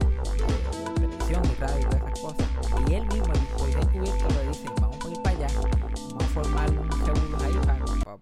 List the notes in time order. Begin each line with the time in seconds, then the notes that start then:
Already playing: C2 A3 C4 B4 A5
0.01 kick, closed hi-hat, shaker
0.25 G1, open hi-hat, shaker
0.39 A4, snare, closed hi-hat
0.48 C2 A4, kick, snare, open hi-hat, shaker
0.63 snare
0.72 E4, open hi-hat, shaker
0.86 closed hi-hat, high woodblock
0.96 kick, closed hi-hat, shaker
1.10 snare
1.20 A1, open hi-hat, high woodblock, shaker
1.34 closed hi-hat
1.44 A1, kick, snare, closed hi-hat, shaker
1.68 A1, open hi-hat, shaker
1.82 closed hi-hat
1.91 A1, kick, closed hi-hat, shaker
2.15 open hi-hat, shaker
2.29 closed hi-hat
2.39 C2, kick, snare, closed hi-hat, shaker
2.63 A1, open hi-hat, shaker
2.77 snare, closed hi-hat, high woodblock
2.87 A1, kick, closed hi-hat, shaker
3.11 open hi-hat, high woodblock, shaker
3.24 closed hi-hat
3.34 A1, kick, snare, closed hi-hat, open hi-hat
3.48 snare
3.58 C2, open hi-hat, shaker
3.72 closed hi-hat
3.82 kick, closed hi-hat, shaker
4.06 G1, open hi-hat, shaker
4.19 snare, closed hi-hat
4.29 C2, kick, snare, open hi-hat, shaker
4.42 snare
4.53 open hi-hat, shaker
4.67 closed hi-hat, high woodblock
4.77 kick, closed hi-hat, shaker
4.91 snare
5.01 open hi-hat, high woodblock, shaker
5.15 closed hi-hat
5.25 A1, kick, snare, closed hi-hat, shaker
5.38 A1
5.48 open hi-hat, shaker
5.62 A1, closed hi-hat
5.72 A1 D4, kick, closed hi-hat, shaker
5.83 D6
5.96 open hi-hat, shaker
6.10 closed hi-hat
6.20 C2, kick, snare, closed hi-hat, shaker
6.44 A1 G4, open hi-hat, shaker
6.58 G4, snare, closed hi-hat, high woodblock
6.67 A1, kick, closed hi-hat, shaker
6.92 open hi-hat, high woodblock, shaker
7.05 closed hi-hat
7.15 A1, kick, snare, closed hi-hat, open hi-hat
7.29 snare
7.39 C2 G4, open hi-hat, shaker
7.53 G4, closed hi-hat
7.63 kick, closed hi-hat, shaker
7.87 G1, open hi-hat, shaker